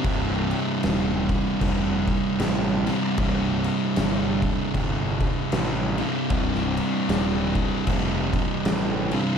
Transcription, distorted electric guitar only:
X:1
M:4/4
L:1/8
Q:"Swing" 1/4=77
K:Cdor
V:1 name="Distorted electric guitar" clef=bass
[C,,G,,C,]6- [C,,G,,C,] [C,,G,,C,] | [C,,G,,C,]6- [C,,G,,C,] [C,,G,,C,] | [C,,G,,C,]6- [C,,G,,C,] [C,,G,,C,] |]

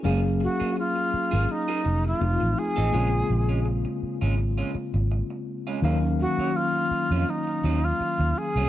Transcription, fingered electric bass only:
X:1
M:4/4
L:1/16
Q:"Swing 16ths" 1/4=83
K:Gblyd
V:1 name="Fingered electric bass" clef=bass
G,,,3 z4 A,,, z2 F,,,2 F,,, =A,,, z A,,, | B,,,2 B,,,4 z A,,,3 z A,,,2 z3 | E,,3 z4 F,, z2 E,,2 z E,, z C,, |]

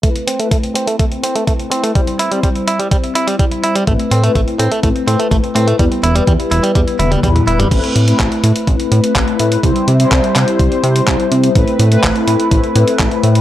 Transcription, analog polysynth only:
X:1
M:4/4
L:1/16
Q:1/4=125
K:Am
V:1 name="Analog polysynth"
[A,CEB]3 [A,CEB]12- [A,CEB] | [G,CEc]3 [G,CEc]12- [G,CEc] | [A,CEB]3 [A,CEB]12- [A,CEB] | [G,B,EB]3 [G,B,EB]6- [G,B,EB] [G,B,EB]2 [G,B,EB]4 |
[A,CEB]3 [A,CEB]12- [A,CEB] | [G,CEc]3 [G,CEc]12- [G,CEc] | [A,CEB]3 [A,CEB]12- [A,CEB] |]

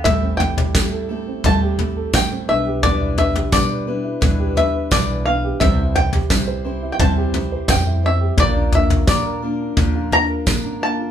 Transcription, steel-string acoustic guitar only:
X:1
M:4/4
L:1/8
Q:1/4=86
K:Am
V:1 name="Steel-string acoustic guitar"
[A,,E,G,CEA] [G,CEA] [G,CEA] [G,CEA] [A,,E,G,CEA] [G,CEA] [G,CEA] [G,DEB] | [B,,E,G,DEB] [G,DEB] [G,DEB] [G,DEB] [B,,E,G,DEB] [G,DEB] [G,DEB] [G,DB] | [C,E,G,CEc] [G,CEc] [G,CEc] [G,CEc] [C,E,G,CEc] [G,CEc] [G,CEc] [G,CEc] | [_B,,F,_B,DF_B] [B,DFB] [B,DFB] [B,DFB] [B,,F,B,DFB] [B,DFB] [B,DFB] [B,DFB] |]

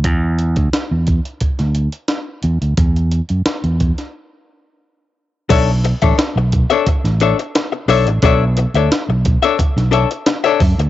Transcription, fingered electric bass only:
X:1
M:4/4
L:1/16
Q:1/4=88
K:Bm
V:1 name="Fingered electric bass" clef=bass
E,,3 D,, z E,,2 z2 D,,2 z3 E,, D,, | E,,3 F,, z E,,2 z8 z | B,,,3 A,,, z B,,,2 z2 A,,,2 z3 B,,, A,,, | B,,,3 D,, z B,,,2 z2 B,,,2 z3 F,, D,, |]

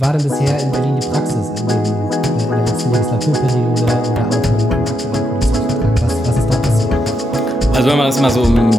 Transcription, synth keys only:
X:1
M:4/4
L:1/16
Q:"Swing 16ths" 1/4=109
K:E
V:1 name="Synth keys"
z2 [B,DFG]3 [B,DFG]3 [B,DFG]4 [B,DFG]3 [B,DFG]- | [B,DFG]2 [B,DFG]3 [B,DFG]3 [B,DFG]4 [B,DFG]3 [B,CEG]- | [B,CEG]2 [B,CEG]3 [B,CEG]3 [B,CEG]4 [B,CEG]3 [B,CEG]- | [B,CEG]2 [B,CEG]3 [B,CEG]3 [B,CEG]3 [B,CEG]3 [B,DFG]2 |]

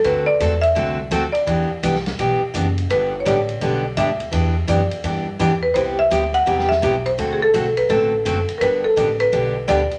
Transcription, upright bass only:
X:1
M:4/4
L:1/8
Q:"Swing" 1/4=168
K:G
V:1 name="Upright bass" clef=bass
D,,2 E,,2 C,,2 D,, z | E,, z C,,2 B,,, z F,,,2 | G,,,2 A,,,2 B,,,2 D,,2 | E,,2 F,, z G,,2 E,,2 |
C,,2 D,,2 E,,2 B,,,2 | D,,2 B,,,2 A,,,2 F,,, z | G,,,2 A,,,2 B,,,2 D,, z |]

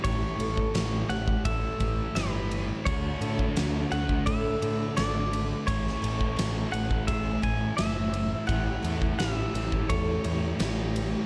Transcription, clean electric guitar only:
X:1
M:4/4
L:1/16
Q:1/4=85
K:A
V:1 name="Clean electric guitar"
c6 f2 e4 B3 z | c6 f2 e4 d3 z | c6 f2 e2 g2 e4 | f4 e4 c4 z4 |]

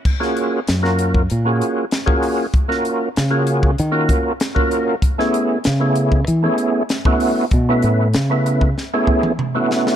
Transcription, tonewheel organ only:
X:1
M:4/4
L:1/16
Q:1/4=96
K:Gblyd
V:1 name="Tonewheel organ"
z [B,DFGA]3 z [B,DFGB]3 z [B,DFGA]3 z [B,DFGA]3 | z [B,DFGB]3 z [B,DFGA]3 z [B,DFGB]3 z [B,DFGB]3 | z [=A,_CD_F_A]3 z [=A,CDF_A]3 z [=A,CDF_A]3 z [=A,CDFG]3 | z [=A,_CD_F_c]3 z [A,CDFc]3 z [A,CDF_A]3 z [=A,CDFG]3 |]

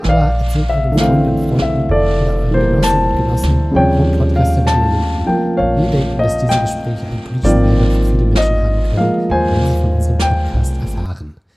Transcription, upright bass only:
X:1
M:4/4
L:1/8
Q:"Swing" 1/4=65
K:Bblyd
V:1 name="Upright bass" clef=bass
B,,,3 =B,,, F,,,2- (3F,,, C,, D,, | _E,,3 z B,,,3 z | _A,,,3 z _E,,2- (3E,, C,, A,,, |]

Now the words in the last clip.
aber erzählt euren Freundinnen und Freunden oder euren Genossinnen und Genossen vom Podcast der Berliner Linken. Wir denken, dass diese Gespräche einen politischen Mehrwert für viele Menschen haben können, wenn sie von unserem Podcast erfahren.